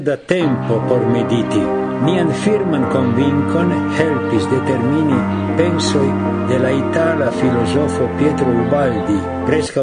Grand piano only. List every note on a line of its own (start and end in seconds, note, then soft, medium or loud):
0.41 2.77 C2 soft
0.82 1.47 C4 soft
1.23 1.87 G2 soft
1.64 2.27 C4 soft
2.03 2.66 G2 soft
2.43 2.82 C4 soft
2.82 5.07 G2 soft
3.20 3.82 A#3 soft
3.60 4.21 D3 soft
3.97 4.58 A#3 soft
4.36 4.96 D3 soft
4.74 5.11 A#3 soft
5.11 7.36 G2 soft
5.49 6.09 A#3 soft
5.87 6.48 G3 soft
6.25 6.86 A#3 soft
6.64 7.25 G3 soft
7.02 7.40 A#3 soft
7.41 9.67 F2 soft
7.80 8.43 A3 soft
8.19 8.84 C3 soft
8.59 9.25 A3 soft
9.00 9.67 C3 soft
9.41 9.67 A3 soft